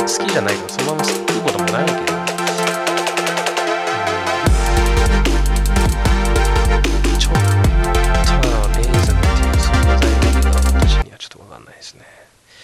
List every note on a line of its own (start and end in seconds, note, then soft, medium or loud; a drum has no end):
0.00 0.17 G3 medium
0.00 0.17 F4 medium
0.00 0.17 A4 medium
0.00 0.17 A#4 medium
0.00 0.17 G5 medium
0.09 closed hi-hat medium
0.20 0.27 G3 medium
0.20 0.27 F4 medium
0.20 0.27 A4 medium
0.20 0.27 A#4 medium
0.20 0.27 G5 medium
0.29 0.97 G3 medium
0.29 0.97 F4 medium
0.29 0.97 A4 medium
0.29 0.97 A#4 medium
0.29 0.97 G5 medium
0.29 snare medium
0.29 closed hi-hat medium
0.49 snare medium
0.49 closed hi-hat medium
0.69 closed hi-hat medium
0.79 snare medium
0.79 closed hi-hat medium
0.89 closed hi-hat medium
0.99 1.26 G3 medium
0.99 1.26 F4 medium
0.99 1.26 A4 medium
0.99 1.26 A#4 medium
0.99 1.26 G5 medium
0.99 closed hi-hat soft
1.04 closed hi-hat medium
1.09 snare medium
1.09 closed hi-hat soft
1.12 closed hi-hat medium
1.15 closed hi-hat medium
1.28 1.56 F3 medium
1.28 1.56 F4 medium
1.28 1.56 A4 medium
1.28 1.56 E5 medium
1.28 1.56 G5 medium
1.28 snare medium
1.28 closed hi-hat medium
1.48 snare medium
1.48 closed hi-hat medium
1.59 1.76 F3 medium
1.59 1.76 F4 medium
1.59 1.76 A4 medium
1.59 1.76 E5 medium
1.59 1.76 G5 medium
1.59 closed hi-hat medium
1.68 snare medium
1.68 closed hi-hat medium
1.79 1.86 F3 medium
1.79 1.86 F4 medium
1.79 1.86 A4 medium
1.79 1.86 E5 medium
1.79 1.86 G5 medium
1.88 2.06 F3 medium
1.88 2.06 F4 medium
1.88 2.06 A4 medium
1.88 2.06 E5 medium
1.88 2.06 G5 medium
1.88 snare medium
1.88 closed hi-hat medium
2.08 2.36 F3 medium
2.08 2.36 F4 medium
2.08 2.36 A4 medium
2.08 2.36 E5 medium
2.08 2.36 G5 medium
2.08 snare medium
2.08 closed hi-hat medium
2.28 snare medium
2.28 closed hi-hat medium
2.38 2.56 F3 medium
2.38 2.56 F4 medium
2.38 2.56 A4 medium
2.38 2.56 E5 medium
2.38 2.56 G5 medium
2.38 closed hi-hat medium
2.48 snare medium
2.48 closed hi-hat medium
2.58 2.65 F3 medium
2.58 2.65 F4 medium
2.58 2.65 A4 medium
2.58 2.65 E5 medium
2.58 2.65 G5 medium
2.58 closed hi-hat soft
2.63 closed hi-hat medium
2.68 2.86 F3 medium
2.68 2.86 F4 medium
2.68 2.86 A4 medium
2.68 2.86 E5 medium
2.68 2.86 G5 medium
2.68 snare medium
2.68 closed hi-hat soft
2.71 closed hi-hat medium
2.74 closed hi-hat medium
2.87 3.15 F3 medium
2.87 3.15 F4 medium
2.87 3.15 A4 medium
2.87 3.15 E5 medium
2.87 3.15 G5 medium
2.87 snare medium
2.87 closed hi-hat medium
2.98 snare medium
3.07 snare medium
3.07 closed hi-hat medium
3.18 3.26 F3 medium
3.18 3.26 F4 medium
3.18 3.26 A4 medium
3.18 3.26 E5 medium
3.18 3.26 G5 medium
3.18 snare medium
3.18 closed hi-hat medium
3.27 3.55 F3 medium
3.27 3.55 F4 medium
3.27 3.55 A4 medium
3.27 3.55 E5 medium
3.27 3.55 G5 medium
3.27 snare loud
3.27 closed hi-hat medium
3.38 snare medium
3.47 snare loud
3.47 closed hi-hat medium
3.57 3.65 F3 medium
3.57 3.65 F4 medium
3.57 3.65 A4 medium
3.57 3.65 E5 medium
3.57 3.65 G5 medium
3.57 snare medium
3.67 3.85 F3 medium
3.67 3.85 F4 medium
3.67 3.85 A4 medium
3.67 3.85 E5 medium
3.67 3.85 G5 medium
3.87 4.05 F3 medium
3.87 4.05 F4 medium
3.87 4.05 A4 medium
3.87 4.05 E5 medium
3.87 4.05 G5 medium
4.07 4.25 F3 medium
4.07 4.25 F4 medium
4.07 4.25 A4 medium
4.07 4.25 E5 medium
4.07 4.25 G5 medium
4.27 4.45 F3 medium
4.27 4.45 F4 medium
4.27 4.45 A4 medium
4.27 4.45 E5 medium
4.27 4.45 G5 medium
4.46 4.75 G1 loud
4.46 4.74 G3 medium
4.46 4.74 A4 medium
4.46 4.74 A#4 medium
4.46 kick loud
4.46 closed hi-hat medium
4.46 crash loud
4.66 closed hi-hat medium
4.77 4.94 G1 medium
4.77 4.94 G3 medium
4.77 4.94 F4 medium
4.77 4.94 A4 medium
4.77 4.94 A#4 medium
4.77 4.94 G5 medium
4.77 closed hi-hat medium
4.86 closed hi-hat medium
4.97 5.04 G1 loud
4.97 5.04 G3 medium
4.97 5.04 F4 medium
4.97 5.04 A4 medium
4.97 5.04 A#4 medium
4.97 5.04 G5 medium
5.06 5.74 G1 loud
5.06 5.74 G3 medium
5.06 5.74 F4 medium
5.06 5.74 A4 medium
5.06 5.74 A#4 medium
5.06 5.74 G5 medium
5.06 closed hi-hat medium
5.26 snare loud
5.26 closed hi-hat medium
5.46 closed hi-hat medium
5.56 closed hi-hat medium
5.66 closed hi-hat medium
5.76 6.03 G1 loud
5.76 6.03 G3 medium
5.76 6.03 F4 medium
5.76 6.03 A4 medium
5.76 6.03 A#4 medium
5.76 6.03 G5 medium
5.76 closed hi-hat medium
5.81 closed hi-hat medium
5.85 kick loud
5.85 closed hi-hat medium
5.89 closed hi-hat medium
5.92 closed hi-hat medium
6.05 6.34 G1 loud
6.05 6.33 G3 medium
6.05 6.33 F4 medium
6.05 6.33 A4 medium
6.05 6.33 A#4 medium
6.05 6.33 G5 medium
6.05 kick loud
6.05 closed hi-hat medium
6.25 closed hi-hat medium
6.36 6.53 G1 medium
6.36 6.53 G3 medium
6.36 6.53 F4 medium
6.36 6.53 A4 medium
6.36 6.53 A#4 medium
6.36 6.53 G5 medium
6.36 closed hi-hat medium
6.45 closed hi-hat medium
6.56 6.63 G1 medium
6.56 6.63 G3 medium
6.56 6.63 F4 medium
6.56 6.63 A4 medium
6.56 6.63 A#4 medium
6.56 6.63 G5 medium
6.65 7.33 G1 loud
6.65 7.32 G3 medium
6.65 7.32 F4 medium
6.65 7.32 A4 medium
6.65 7.32 A#4 medium
6.65 7.32 G5 medium
6.65 closed hi-hat medium
6.85 snare loud
6.85 closed hi-hat medium
7.05 snare medium
7.05 closed hi-hat medium
7.15 closed hi-hat medium
7.25 closed hi-hat medium
7.35 7.62 G2 loud
7.35 7.62 G3 medium
7.35 7.62 F4 medium
7.35 7.62 A4 medium
7.35 7.62 A#4 medium
7.35 7.62 G5 medium
7.35 closed hi-hat medium
7.40 closed hi-hat medium
7.44 closed hi-hat medium
7.48 closed hi-hat medium
7.51 closed hi-hat medium
7.64 7.92 F1 loud
7.64 7.92 F3 medium
7.64 7.92 F4 medium
7.64 7.92 A4 medium
7.64 7.92 E5 medium
7.64 7.92 G5 medium
7.64 kick loud
7.64 closed hi-hat medium
7.84 closed hi-hat medium
7.95 8.12 F1 medium
7.95 8.12 F3 medium
7.95 8.12 F4 medium
7.95 8.12 A4 medium
7.95 8.12 E5 medium
7.95 8.12 G5 medium
7.95 closed hi-hat medium
8.04 closed hi-hat medium
8.14 8.22 F1 loud
8.14 8.22 F3 medium
8.14 8.22 F4 medium
8.14 8.22 A4 medium
8.14 8.22 E5 medium
8.14 8.22 G5 medium
8.24 8.92 F1 loud
8.24 8.91 F3 medium
8.24 8.91 F4 medium
8.24 8.91 A4 medium
8.24 8.91 E5 medium
8.24 8.91 G5 medium
8.24 closed hi-hat medium
8.44 snare loud
8.44 closed hi-hat medium
8.64 closed hi-hat medium
8.74 closed hi-hat medium
8.83 closed hi-hat medium
8.94 9.21 F2 loud
8.94 9.21 F3 medium
8.94 9.21 F4 medium
8.94 9.21 A4 medium
8.94 9.21 E5 medium
8.94 9.21 G5 medium
8.94 closed hi-hat soft
8.99 closed hi-hat medium
9.03 kick loud
9.03 closed hi-hat medium
9.07 closed hi-hat medium
9.10 closed hi-hat medium
9.23 9.51 C2 loud
9.23 9.51 C4 medium
9.23 9.51 G4 medium
9.23 9.51 A#4 medium
9.23 9.51 D5 medium
9.23 9.51 F5 medium
9.23 kick loud
9.23 closed hi-hat medium
9.43 closed hi-hat medium
9.54 9.71 C2 medium
9.54 9.71 C4 medium
9.54 9.71 G4 medium
9.54 9.71 A#4 medium
9.54 9.71 D5 medium
9.54 9.71 F5 medium
9.54 kick medium
9.54 closed hi-hat medium
9.63 closed hi-hat medium
9.73 9.81 C2 medium
9.73 9.81 C4 medium
9.73 9.81 G4 medium
9.73 9.81 A#4 medium
9.73 9.81 D5 medium
9.73 9.81 F5 medium
9.83 10.21 C2 loud
9.83 10.21 C4 medium
9.83 10.21 G4 medium
9.83 10.21 A#4 medium
9.83 10.21 D5 medium
9.83 10.21 F5 medium
9.83 closed hi-hat medium
10.03 snare loud
10.03 closed hi-hat medium
10.23 10.80 C2 loud
10.23 10.80 C4 medium
10.23 10.80 G4 medium
10.23 10.80 A#4 medium
10.23 10.80 D5 medium
10.23 10.80 F5 medium
10.23 snare medium
10.23 closed hi-hat medium
10.33 closed hi-hat medium
10.42 closed hi-hat medium
10.53 closed hi-hat soft
10.58 closed hi-hat medium
10.62 closed hi-hat soft
10.66 closed hi-hat medium
10.69 closed hi-hat medium
10.82 11.02 G1 loud
10.82 11.02 G3 medium
10.82 11.02 F4 medium
10.82 11.02 A4 medium
10.82 11.02 A#4 medium
10.82 11.02 G5 medium
10.82 kick loud
10.82 closed hi-hat medium